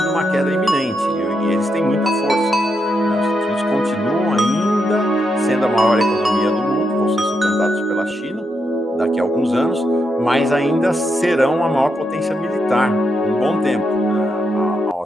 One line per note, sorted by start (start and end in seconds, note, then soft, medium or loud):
0.00 0.63 F#3 medium
0.00 0.63 D#4 medium
0.00 0.65 F#4 medium
0.00 2.49 C#5 medium
0.00 0.63 F#6 medium
0.67 8.07 G#3 medium
0.67 4.35 E4 medium
0.67 4.35 B4 medium
0.67 1.56 C#6 loud
2.06 2.28 B5 medium
2.30 2.52 A5 medium
2.53 4.37 D#5 medium
2.53 3.88 B5 loud
4.38 8.07 D#4 medium
4.38 8.07 F#4 medium
4.38 8.07 C#5 medium
4.38 5.28 D#6 loud
5.78 6.00 C#6 medium
6.01 6.23 B5 medium
6.25 7.14 C#6 medium
7.18 7.40 D#6 medium
7.41 8.07 F#6 medium
8.11 11.79 B3 medium
8.11 11.79 E4 medium
8.11 11.79 G#4 medium
8.11 14.91 C#5 medium
11.83 14.91 G#3 medium
11.83 14.91 D#4 medium
11.83 14.91 F#4 medium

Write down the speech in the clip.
de uma queda iminente, e, eles têm muita força. Né? Os Estados Unidos continuam ainda sendo a maior economia do mundo, vão ser suplantados pela China daqui a alguns anos, mas ainda serão a maior potência militar por um bom tempo, né? ao